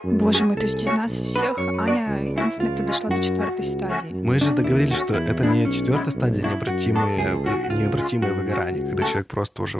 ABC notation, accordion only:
X:1
M:2/4
L:1/8
Q:"Swing" 1/4=118
K:F#m
V:1 name="Accordion"
z [A,CF] z [A,CF] | z [B,DF] z [B,DF] | z [A,CF] z [G,C^E] | z [A,CF] z [A,CF] |
z [A,CF] z [A,CF] | z [G,B,E] z [G,B,E] | z [B,DF] z [B,DF] | z [A,CF] z [G,C^E] |
z [A,CF] z [A,CF] |]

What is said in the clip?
Боже мой, то есть из нас из всех Аня единственная, кто дошла до четвертой стадии. Мы же договорились, что это не четвертая стадия необратимые, необратимое выгорание, когда человек просто уже